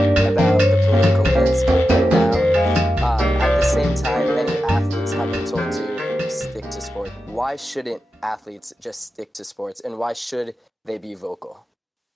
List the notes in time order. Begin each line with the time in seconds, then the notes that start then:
Already playing: G2 A#3 D4 D#4 G4 D5
0.16 G2 A#4, high conga, high timbale, short guiro, claves, maracas
0.38 A#3 D4 D#4 A#4 C5, high conga, short guiro, maracas
0.59 C#5, high conga, high timbale, long guiro, claves, maracas
0.82 high conga, maracas
0.92 A#3 C#4 F4 G4
1.02 C#5, high conga, high timbale, short guiro, maracas
1.24 C2 C5, high conga, high timbale, short guiro, claves, maracas
1.35 A#3 C#4 F4 G4
1.46 high conga, long guiro, maracas
1.68 E2, high conga, high timbale, maracas
1.89 F2 A#3 C#4 E4 G4, high conga, high timbale, short guiro, claves, maracas
2.11 C#3 A#4, high conga, low timbale, short guiro, maracas
2.32 F2 D#3 C5, long guiro, maracas
2.54 G#3 F5, high conga, high timbale, maracas
2.65 G#3 A#3 D#4 G4
2.75 high conga, high timbale, short guiro, claves, maracas
2.97 C2, high timbale, short guiro, maracas
3.18 G3 G#3 A#3 D#4 G4 D#5, high conga, long guiro, maracas
3.40 F3 D5, high conga, high timbale, maracas
3.61 C2, high conga, high timbale, short guiro, claves, maracas
3.71 G#3 A#3 D#4 G4
3.83 high conga, short guiro, maracas
4.04 D#3 C5, high conga, high timbale, long guiro, claves, maracas
4.15 A#3 D4 D#4 G4
4.26 D3 A#4, high conga, maracas
4.47 high conga, high timbale, short guiro, maracas
4.68 G2 A#3 D4 D#4 G4, high conga, high timbale, short guiro, claves, maracas
4.91 A#2 G4, high conga, long guiro, maracas
5.12 A#3 D4 D#4 G4, high conga, high timbale, maracas
5.33 F2, high conga, high timbale, short guiro, claves, maracas
5.55 C3 G#4, high conga, short guiro, maracas
5.65 A#3 D4 D#4 G4
5.77 high conga, long guiro, maracas
5.98 D#3 C5, high conga, high timbale, maracas
6.08 G#3 A#3 D#4 G4
6.19 high conga, high timbale, short guiro, claves, maracas
6.40 C2, high timbale, short guiro, maracas
6.62 G#3 A#3 D#4 G4 F5, high conga, long guiro, maracas
6.84 high conga, high timbale, maracas
7.05 G1 G3 D#5, high conga, high timbale, low timbale, short guiro, claves, maracas
7.15 G#3 A#3 D#4 G4
7.27 B3 F5, high conga, short guiro, maracas
7.48 high conga, high timbale, long guiro, claves, maracas
7.59 G3 B3 D4 F4
7.70 high conga, maracas
7.91 high conga, high timbale, short guiro, maracas
8.12 D2 G3 B3 D4 F4, high conga, high timbale, short guiro, claves, maracas
8.34 high conga, long guiro, maracas
8.56 G3 B3 D4 F4, high conga, high timbale, maracas
8.77 G1, high conga, short guiro, claves, maracas
8.98 high conga, low timbale, short guiro, maracas
9.09 G3 B3 D4 F4